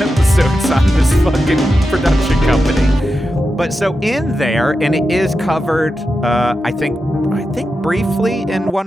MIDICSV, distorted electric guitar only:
0, 0, Header, 1, 2, 480
1, 0, Start_track
1, 0, Tempo, 472441
1, 1131, Time_signature, 4, 2, 24, 8
1, 8840, End_track
2, 0, Start_track
2, 0, Title_t, "Distorted electric guitar"
2, 0, Program_c, 0, 30
2, 52, Note_on_c, 0, 50, 72
2, 104, Note_off_c, 0, 50, 0
2, 166, Note_on_c, 0, 55, 83
2, 637, Note_off_c, 0, 55, 0
2, 770, Note_on_c, 0, 62, 74
2, 1240, Note_off_c, 0, 62, 0
2, 1364, Note_on_c, 0, 51, 77
2, 1459, Note_off_c, 0, 51, 0
2, 1492, Note_on_c, 0, 50, 100
2, 1578, Note_off_c, 0, 50, 0
2, 1605, Note_on_c, 0, 55, 82
2, 1663, Note_off_c, 0, 55, 0
2, 1730, Note_on_c, 0, 55, 95
2, 1842, Note_off_c, 0, 55, 0
2, 1845, Note_on_c, 0, 63, 76
2, 1967, Note_off_c, 0, 63, 0
2, 1972, Note_on_c, 0, 50, 76
2, 2025, Note_off_c, 0, 50, 0
2, 2087, Note_on_c, 0, 55, 83
2, 2557, Note_off_c, 0, 55, 0
2, 2690, Note_on_c, 0, 62, 73
2, 3048, Note_off_c, 0, 62, 0
2, 3286, Note_on_c, 0, 53, 65
2, 3380, Note_off_c, 0, 53, 0
2, 3411, Note_on_c, 0, 51, 82
2, 3498, Note_off_c, 0, 51, 0
2, 3526, Note_on_c, 0, 56, 70
2, 3584, Note_off_c, 0, 56, 0
2, 3655, Note_on_c, 0, 58, 85
2, 3764, Note_off_c, 0, 58, 0
2, 3768, Note_on_c, 0, 65, 62
2, 3888, Note_off_c, 0, 65, 0
2, 3891, Note_on_c, 0, 51, 62
2, 3944, Note_off_c, 0, 51, 0
2, 4008, Note_on_c, 0, 56, 72
2, 4478, Note_off_c, 0, 56, 0
2, 4608, Note_on_c, 0, 63, 67
2, 5080, Note_off_c, 0, 63, 0
2, 5209, Note_on_c, 0, 53, 66
2, 5302, Note_off_c, 0, 53, 0
2, 5330, Note_on_c, 0, 51, 88
2, 5417, Note_off_c, 0, 51, 0
2, 5448, Note_on_c, 0, 56, 72
2, 5505, Note_off_c, 0, 56, 0
2, 5573, Note_on_c, 0, 58, 89
2, 5683, Note_off_c, 0, 58, 0
2, 5688, Note_on_c, 0, 65, 65
2, 5808, Note_off_c, 0, 65, 0
2, 5813, Note_on_c, 0, 51, 64
2, 5865, Note_off_c, 0, 51, 0
2, 5931, Note_on_c, 0, 56, 72
2, 6399, Note_off_c, 0, 56, 0
2, 6538, Note_on_c, 0, 63, 69
2, 6892, Note_off_c, 0, 63, 0
2, 7128, Note_on_c, 0, 51, 66
2, 7222, Note_off_c, 0, 51, 0
2, 7252, Note_on_c, 0, 50, 88
2, 7338, Note_off_c, 0, 50, 0
2, 7366, Note_on_c, 0, 55, 74
2, 7424, Note_off_c, 0, 55, 0
2, 7493, Note_on_c, 0, 55, 88
2, 7603, Note_off_c, 0, 55, 0
2, 7608, Note_on_c, 0, 63, 67
2, 7728, Note_off_c, 0, 63, 0
2, 7734, Note_on_c, 0, 50, 65
2, 7786, Note_off_c, 0, 50, 0
2, 7845, Note_on_c, 0, 55, 73
2, 8316, Note_off_c, 0, 55, 0
2, 8451, Note_on_c, 0, 62, 64
2, 8840, Note_off_c, 0, 62, 0
2, 8840, End_track
0, 0, End_of_file